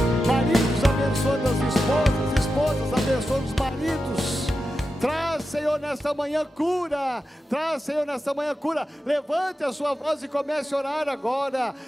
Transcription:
0.00 0.16 A#1 loud
0.00 3.54 D#3 medium
0.00 3.54 G#3 medium
0.00 0.83 A#3 medium
0.00 0.87 A#3 medium
0.00 0.85 D#4 medium
0.00 0.83 F4 medium
0.00 0.87 F4 medium
0.00 0.85 G#4 medium
0.00 0.86 A#4 loud
0.00 0.85 C5 loud
0.24 0.46 A#1 loud
0.24 closed hi-hat medium
0.55 0.77 A#1 loud
0.55 snare loud
0.55 closed hi-hat medium
0.55 tambourine medium
0.84 1.29 G#1 loud
0.84 1.52 C4 loud
0.84 3.55 C4 medium
0.84 1.53 D#4 medium
0.84 1.53 G4 medium
0.84 1.53 G#4 medium
0.84 1.53 C5 loud
0.84 3.55 G5 medium
0.84 kick loud
0.84 closed hi-hat medium
1.15 closed hi-hat loud
1.46 1.67 G#1 loud
1.46 closed hi-hat medium
1.60 1.88 C4 loud
1.60 1.88 D#4 medium
1.60 1.88 G4 medium
1.60 1.88 G#4 medium
1.60 1.88 D#5 loud
1.76 1.98 G#1 medium
1.76 snare loud
1.76 closed hi-hat medium
1.76 tambourine medium
1.90 2.99 C4 medium
1.90 2.99 D#4 medium
1.90 2.99 G4 medium
1.90 3.00 G#4 medium
1.90 3.00 C5 loud
2.06 2.28 G#1 loud
2.06 kick loud
2.06 closed hi-hat medium
2.37 2.58 G#1 loud
2.37 kick medium
2.37 closed hi-hat medium
2.67 2.89 G#1 loud
2.67 closed hi-hat medium
2.97 3.19 G#1 loud
2.97 snare loud
2.97 closed hi-hat medium
2.97 tambourine medium
3.27 3.49 F1 medium
3.27 closed hi-hat medium
3.57 3.80 F#1 loud
3.57 5.98 C#3 medium
3.57 5.98 F#3 medium
3.57 5.98 A#3 medium
3.57 3.85 C#4 medium
3.57 3.85 F4 medium
3.57 3.85 F#4 medium
3.57 3.85 A#4 medium
3.57 3.85 C#5 loud
3.57 5.98 F5 medium
3.57 kick loud
3.57 closed hi-hat medium
3.87 4.10 F#1 loud
3.87 4.42 C#4 medium
3.87 4.42 F4 medium
3.87 4.42 F#4 medium
3.87 4.42 A#4 medium
3.87 4.43 D#5 loud
3.87 closed hi-hat medium
4.18 4.40 F#1 loud
4.18 snare loud
4.18 closed hi-hat medium
4.18 tambourine medium
4.48 4.70 F#1 loud
4.48 5.57 C#4 medium
4.48 5.57 F4 medium
4.48 5.57 F#4 medium
4.48 5.57 A#4 medium
4.48 5.57 C#5 loud
4.48 kick loud
4.48 closed hi-hat medium
4.79 5.01 F#1 loud
4.79 kick medium
4.79 closed hi-hat medium
5.09 5.31 F#1 medium
5.09 closed hi-hat medium
5.40 5.61 F#1 loud
5.40 snare loud
5.40 closed hi-hat medium
5.40 tambourine medium
5.70 5.92 G1 loud
5.70 closed hi-hat medium
6.00 6.22 G#1 loud
6.00 8.40 D#3 medium
6.00 8.40 G#3 medium
6.00 6.41 C4 medium
6.00 8.40 C4 medium
6.00 6.41 D#4 medium
6.00 6.41 G4 medium
6.00 6.41 G#4 medium
6.00 6.41 C5 loud
6.00 8.40 G5 medium
6.00 kick loud
6.00 closed hi-hat loud
6.31 6.52 G#1 loud
6.31 closed hi-hat medium
6.45 6.73 C4 medium
6.45 6.73 D#4 medium
6.45 6.73 G4 medium
6.45 6.73 G#4 medium
6.45 6.73 C5 loud
6.61 6.83 G#1 medium
6.61 snare loud
6.61 closed hi-hat medium
6.61 tambourine medium
6.76 7.84 C4 medium
6.76 7.84 D#4 medium
6.76 7.84 G4 medium
6.76 7.85 G#4 medium
6.76 7.85 C5 loud
6.91 7.13 G#1 loud
6.91 kick loud
6.91 closed hi-hat medium
7.22 7.43 G#1 loud
7.22 kick medium
7.22 closed hi-hat medium
7.52 7.74 G#1 medium
7.52 closed hi-hat medium
7.82 8.04 G#1 loud
7.82 high tom medium
7.97 mid tom medium
8.12 8.34 G1 medium
8.12 mid tom medium
8.28 floor tom medium

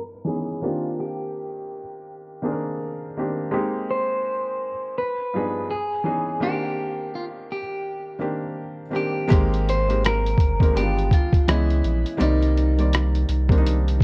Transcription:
0.24 0.56 E3 medium
0.24 0.57 B3 medium
0.24 0.57 C#4 medium
0.24 0.57 D#4 medium
0.24 0.58 G#4 medium
0.24 0.37 G#4 medium
0.62 1.79 D#3 medium
0.62 1.80 A#3 medium
0.62 1.80 C4 medium
0.62 1.80 D4 medium
0.62 1.01 F4 medium
0.62 1.80 G4 medium
1.00 2.40 G4 medium
2.42 3.04 D#3 medium
2.42 3.04 A#3 medium
2.42 3.05 C4 medium
2.42 3.05 D4 medium
2.42 2.52 G#4 medium
2.51 3.08 A#4 medium
3.17 3.47 D#3 medium
3.17 3.47 A#3 medium
3.17 3.48 C4 medium
3.17 3.48 D4 medium
3.17 3.48 G4 medium
3.51 4.69 G#3 loud
3.51 4.69 A#3 medium
3.51 4.69 C4 loud
3.51 4.70 D#4 medium
3.51 4.70 G4 loud
3.91 4.98 C5 medium
4.98 5.70 B4 medium
5.34 5.70 G2 medium
5.34 5.70 F3 medium
5.34 5.70 B3 medium
5.34 5.71 D4 medium
5.34 5.71 D#4 medium
5.34 5.71 G#4 medium
5.71 6.43 G#4 medium
6.04 6.35 E3 medium
6.04 6.35 B3 medium
6.04 6.36 C#4 medium
6.04 6.36 D#4 medium
6.04 6.36 G#4 medium
6.40 7.58 D#3 medium
6.40 7.58 A#3 medium
6.40 7.58 C4 medium
6.40 7.59 D4 medium
6.40 7.59 G4 loud
6.40 7.11 G4 medium
7.15 7.25 F4 medium
7.52 8.19 G4 medium
8.19 8.81 D#3 medium
8.19 8.82 A#3 medium
8.19 8.82 C4 medium
8.19 8.82 D4 medium
8.19 8.83 G4 medium
8.90 9.23 D#3 medium
8.90 9.23 A#3 medium
8.90 9.23 C4 medium
8.90 9.24 D4 medium
8.90 9.24 G4 medium
8.96 9.29 G4 medium
9.28 10.36 G#1 loud
9.28 9.74 D#3 loud
9.28 9.74 G#3 loud
9.28 9.75 A#3 loud
9.28 9.75 C4 medium
9.28 9.75 G4 loud
9.28 kick loud
9.32 closed hi-hat medium
9.54 closed hi-hat soft
9.69 10.05 C5 medium
9.69 closed hi-hat medium
9.88 10.43 D#3 medium
9.88 10.43 G#3 medium
9.88 10.44 A#3 medium
9.88 10.44 C4 medium
9.88 10.44 G4 medium
9.88 closed hi-hat soft
10.04 10.73 A#4 loud
10.04 cross-stick loud
10.04 closed hi-hat medium
10.26 closed hi-hat soft
10.38 10.73 G1 medium
10.38 kick medium
10.38 closed hi-hat medium
10.60 10.72 D#3 medium
10.60 10.72 G#3 medium
10.60 10.76 A#3 medium
10.60 10.76 C4 medium
10.60 10.76 A#4 medium
10.60 kick medium
10.60 closed hi-hat soft
10.73 11.10 G1 loud
10.73 11.35 D#3 medium
10.73 11.35 G#3 medium
10.73 11.36 B3 medium
10.73 11.36 D4 medium
10.73 10.84 D#4 medium
10.73 11.13 G4 loud
10.73 closed hi-hat medium
10.82 11.40 F4 medium
10.99 closed hi-hat soft
11.11 11.46 F4 medium
11.11 kick medium
11.11 closed hi-hat medium
11.33 kick medium
11.33 closed hi-hat medium
11.48 11.82 C#2 loud
11.48 12.09 E3 medium
11.48 12.09 G#3 medium
11.48 12.09 B3 medium
11.48 12.10 C#4 medium
11.48 12.22 E4 medium
11.48 12.10 D#5 medium
11.48 cross-stick loud
11.48 closed hi-hat medium
11.70 closed hi-hat soft
11.84 12.05 A#1 medium
11.84 closed hi-hat medium
12.06 closed hi-hat soft
12.17 13.25 C2 loud
12.17 12.63 D#3 medium
12.17 12.64 G3 medium
12.17 12.64 A#3 medium
12.17 12.64 C4 medium
12.17 12.65 D5 loud
12.17 closed hi-hat medium
12.22 14.04 D#4 medium
12.42 closed hi-hat soft
12.57 closed hi-hat medium
12.78 13.33 D#3 medium
12.78 13.33 G3 medium
12.78 13.33 A#3 medium
12.78 13.33 C4 medium
12.78 13.34 D5 medium
12.78 closed hi-hat soft
12.93 cross-stick loud
12.93 closed hi-hat medium
13.15 closed hi-hat soft
13.29 14.04 C2 medium
13.29 closed hi-hat medium
13.48 14.04 D#3 medium
13.48 14.04 G3 medium
13.48 14.04 A#3 medium
13.48 14.04 C4 medium
13.48 13.56 D4 medium
13.48 kick medium
13.48 closed hi-hat soft
13.58 14.04 D#4 medium
13.66 closed hi-hat medium
13.88 closed hi-hat soft
14.00 kick medium

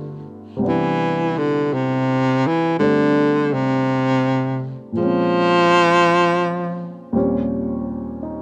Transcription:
0.00 0.60 G2 soft
0.00 0.26 D3 medium
0.00 0.61 D3 soft
0.00 0.62 A3 soft
0.00 0.61 B3 soft
0.00 0.65 F4 medium
0.57 4.95 C3 soft
0.57 2.78 G3 soft
0.62 4.98 B3 soft
0.62 2.81 D4 soft
0.67 1.40 E3 medium
0.67 5.00 E4 medium
1.38 1.75 D3 medium
1.74 2.49 C3 medium
2.47 2.79 E3 medium
2.79 3.55 D3 medium
2.79 4.97 G3 soft
2.79 4.98 A3 soft
2.79 4.98 C4 soft
2.79 4.99 D4 soft
3.54 4.80 C3 medium
4.92 7.11 A#2 soft
4.92 7.12 F3 soft
4.97 7.10 F3 loud
4.97 7.14 G#3 soft
4.97 7.14 C4 soft
5.03 7.15 C#4 soft
7.13 8.41 D#2 soft
7.13 8.41 A#2 soft
7.13 8.41 F3 soft
7.13 8.41 G3 soft
7.13 8.41 C4 soft
7.17 8.41 C#4 medium
8.23 8.41 D#4 soft

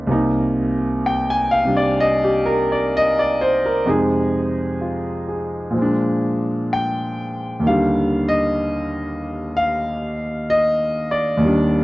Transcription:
0.00 0.10 C#2 medium
0.00 0.11 C#3 soft
0.00 0.10 A#3 soft
0.00 0.11 B3 medium
0.07 3.85 C2 medium
0.07 1.64 C3 soft
0.07 3.87 A#3 soft
0.12 3.86 D#4 medium
1.06 1.35 G5 medium
1.30 1.62 G#5 medium
1.51 1.74 F5 medium
1.65 3.85 C3 soft
1.65 3.87 G3 soft
1.65 3.87 D4 soft
1.77 1.94 D5 medium
2.00 2.29 D#5 medium
2.24 2.57 G4 medium
2.46 2.68 A#4 medium
2.72 2.89 D5 medium
2.97 3.25 D#5 medium
3.19 3.51 D5 medium
3.41 3.63 C5 medium
3.66 3.83 A#4 medium
3.86 5.75 F2 medium
3.86 5.75 C3 medium
3.86 5.75 G#3 medium
3.86 5.75 D#4 medium
3.86 5.27 G#4 medium
4.81 5.55 F4 soft
5.28 5.95 G#4 soft
5.71 7.62 A#2 medium
5.71 7.63 F3 soft
5.78 7.65 G#3 soft
5.78 7.67 D4 medium
6.73 7.61 G5 medium
7.60 11.36 D#2 medium
7.60 11.39 D#3 medium
7.67 11.45 D3 medium
7.67 11.42 G3 medium
7.67 8.26 F5 medium
8.28 9.50 D#5 medium
9.57 10.45 F5 medium
10.50 11.09 D#5 medium
11.11 11.84 D5 medium
11.37 11.84 D#2 medium
11.37 11.84 D#3 medium
11.44 11.84 G3 medium
11.44 11.84 D4 medium

